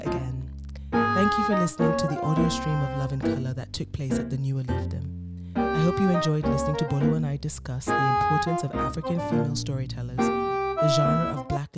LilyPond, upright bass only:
\new Staff \with { instrumentName = "Upright bass" } { \clef bass \time 4/4 \key c \phrygian \tempo 4 = 104 des,4~ des,16. r32 aes,,16. r32 des,16. r8 r32 des,16. r8 r32 | c,4~ c,16. r32 g,,4~ g,,16. r32 c,16. r8 r32 | f,4~ f,16. r32 c,16. r32 g,,16. r8 r32 des,16. r8 r32 | c,4~ c,16. r32 g,,16. r32 f,16. r8 r32 c,16. r16 g,,32 aes,,32 a,,32 |
bes,,4~ bes,,16. r32 f,,16. r32 c,16. r8 r32 c,16. r8 r32 | }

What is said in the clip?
again. Thank you for listening to the audio stream of Love in Color that took place at the Nieuwe Liefde. I hope you enjoyed listening to Bolu and I discuss the importance of African female storytellers, the genre of black